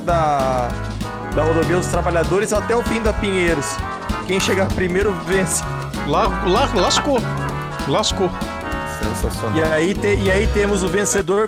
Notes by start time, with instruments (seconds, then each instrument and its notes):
0.08 upright bass C#2, steel-string acoustic guitar C#3 G#3 B3 E4, trombone section E3 G#3 B3 D#4, kick, ride
0.27 trombone section E3 G#3 B3 C#4, muted upright bass stroke
0.39 upright bass B1, steel-string acoustic guitar C#3 G#3 B3 E4, kick, snare, hi-hat pedal, ride
0.51 trombone section D#4
0.58 trombone section G#3 B3 C#4 E4, ride
0.69 upright bass G#1, steel-string acoustic guitar C#3 G#3 B3 E4, kick, ride
0.89 snare
1.00 upright bass A1, steel-string acoustic guitar C#3 G#3 B3 E4, trombone section D#3 G#3 B3 F#4, kick, snare, hi-hat pedal, ride
1.19 trombone section E3 B3 C#4 G#4, grand piano F#3 G#3 B3 D4 F#4
1.32 upright bass G#1, steel-string acoustic guitar G#2 F#3 B3 D4, trombone section D3 G#3 B3 F#4, kick, ride
1.62 upright bass F#1, steel-string acoustic guitar G#2 F#3 B3 D4, grand piano F#3 G#3 B3 D4 F#4, kick, snare, hi-hat pedal, ride
1.93 upright bass C#2, steel-string acoustic guitar C#3 F3 B3 D4, trombone section F3 G#3 B3 C#4, kick, ride
2.23 upright bass D2, steel-string acoustic guitar C#3 F3 B3 D4, kick, snare, hi-hat pedal, ride
2.43 grand piano F#3 A3 C#4 E4 G#4, ride
2.55 upright bass F#2, trombone section E3 G#3 B3 D#4, steel-string acoustic guitar F#3 A3 E4 G#4, kick, ride
2.77 trombone section E3 G#3 A3 C#4
2.86 upright bass E2, steel-string acoustic guitar F#3 A3 E4 G#4, kick, snare, hi-hat pedal, ride
3.06 trombone section F#3 G#3 C#4 E4, kick, ride
3.17 upright bass G#2, steel-string acoustic guitar F#3 A3 E4 G#4, kick
3.47 upright bass A2, trombone section E3 A3 C#4 F#4, steel-string acoustic guitar F#3 A3 E4 G#4, kick, snare, hi-hat pedal, ride
3.67 ride
3.78 upright bass F2, trombone section D#3 A3 C4 G4, steel-string acoustic guitar F3 A3 D#4 G4, kick, ride
3.97 trombone section G3 A3 C4 D#4
4.09 upright bass A2, steel-string acoustic guitar F3 A3 D#4 G4, trombone section A3 C4 D#4 F4, kick, snare, hi-hat pedal, ride
4.28 trombone section G3 C4 D#4 A4, ride
4.40 upright bass G2, steel-string acoustic guitar F3 A3 D#4 G4, kick, ride
4.59 snare
4.70 upright bass F2, steel-string acoustic guitar F3 A3 D#4 G4, kick, snare, hi-hat pedal, ride
4.89 grand piano E3 G#3 B3 C#4 F#4, ride
5.01 upright bass E2, steel-string acoustic guitar E3 G#3 C#4 F#4, trombone section G#3 B3, kick, ride
5.05 trombone section C#3 F#4
5.21 trombone section G#3 B3 C#4 E4, snare
5.32 upright bass D#2, steel-string acoustic guitar E3 G#3 C#4 F#4, kick, snare, hi-hat pedal, ride
5.51 trombone section C#3 G#3 B3 F#4, ride
5.62 upright bass C#2, steel-string acoustic guitar E3 G#3 C#4 F#4, kick, ride
5.82 ride
5.93 upright bass B1, steel-string acoustic guitar E3 G#3 C#4, trombone section F#3 B3 C#4 G#4, kick, snare, hi-hat pedal, ride
5.98 steel-string acoustic guitar F#4
6.13 grand piano E3 G3 B3 C#4 F#4, trombone section F#3 B3 D#4 A4, ride
6.25 upright bass A1, steel-string acoustic guitar A2 G3 C#4 F#4, trombone section E3 B3 C#4 G4, kick, ride
6.47 trombone section E3 B3 C#4 F#4
6.55 upright bass G1, steel-string acoustic guitar A2 G3 C#4 F#4, kick, snare, hi-hat pedal, ride
6.76 trombone section G3 C#4 E4 A4, ride
6.87 upright bass B1, steel-string acoustic guitar A2 G3 C#4 F#4, kick, ride
7.18 upright bass C#2, steel-string acoustic guitar A2 G3 C#4 F#4, trombone section G3 C#4 E4 B4, kick, snare, hi-hat pedal, ride
7.37 grand piano D3 F#3 A3 C#4 E4, trombone section B3 E4 G4 C#5, ride
7.48 upright bass D2, steel-string acoustic guitar D3 F#3 C#4 E4, trombone section E3 F#3 A3 D4, kick, ride
7.68 trombone section E3 F#3 A3 C#4
7.79 upright bass E2, steel-string acoustic guitar D3 F#3 C#4 E4, kick, snare, hi-hat pedal, ride
7.90 trombone section D4
7.98 trombone section F#3 A3 C#4 E4, ride
8.10 upright bass F#2, steel-string acoustic guitar D3 F#3 C#4 E4, kick, ride
8.30 trombone section E3 A3 C#4 F#4
8.41 upright bass E2, steel-string acoustic guitar D3 F#3 C#4 E4, trombone section F#3 A3 C#4 E4, kick, snare, hi-hat pedal, ride
8.61 grand piano D#3 F#3 A3 C#4 D#4, trombone section F#3 A3 C#4 D#4, ride
8.72 upright bass D#2, steel-string acoustic guitar D#3 A3 C#4 F#4, kick, ride
9.03 upright bass F#2, steel-string acoustic guitar D#3 A3 C#4 F#4, kick, snare, hi-hat pedal, ride
9.22 trombone section D#3 F#3 A3 C#4, kick, ride
9.33 upright bass G#2, steel-string acoustic guitar G#2 F#3 C4 E4, trombone section D#3 F#3 G#3 C4, kick, ride
9.64 steel-string acoustic guitar G#2 F#3 C4 E4, upright bass A2, kick, snare, hi-hat pedal, ride
9.84 grand piano F#3 G#3 A#3 B3 D#4, ride
9.95 upright bass G#2, saxophone section D#3 B3 F#4, steel-string acoustic guitar G#3 B3 F#4 A#4, kick, ride
9.99 saxophone section A#3
10.14 saxophone section D#4, kick
10.18 saxophone section F#3 B3 G#4
10.25 upright bass C#2, saxophone section F#3 A#3 B4, steel-string acoustic guitar G#3 B3 F#4 A#4, kick, hi-hat pedal, ride
10.29 saxophone section D#4
10.45 saxophone section D#4, kick, crash
10.49 saxophone section F#3 B3 A#4
10.56 upright bass B1, steel-string acoustic guitar G#3 B3 F#4 A#4
10.76 grand piano F#3 G#3 A#3 B3 D#4
10.81 saxophone section F#3 D#4 A#4 B4
10.87 upright bass A#1, steel-string acoustic guitar G#3 B3 F#4 A#4, kick, hi-hat pedal, ride
11.06 ride
11.11 saxophone section B3 F#4 A#4 D#5
11.18 upright bass F#1, kick, ride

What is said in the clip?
da, da rodovia dos Trabalhadores até o fim da Pinheiros. Quem chegar primeiro vence. Lá, lá, lascou. lascou. Sensacional. E aí, te- e aí temos o vencedor